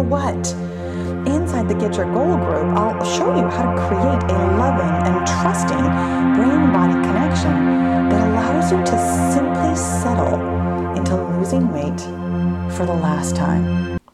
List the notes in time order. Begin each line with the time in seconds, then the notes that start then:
Already playing: F2 F3
3.05 C4
4.79 F4
6.54 F5
11.03 C5
11.08 F2 F3